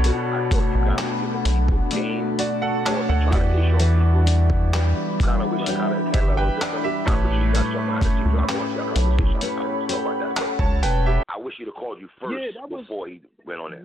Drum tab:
HH |x-x-x-x-x-x-x-x-|x-x-x-x-x-x-x-x-|x-x-x-x-x-x-x-x-|
CP |----x-------x---|----x-------x---|----x-------x---|
BD |--o----o------o-|---o--o---o---o-|--o----o-----o--|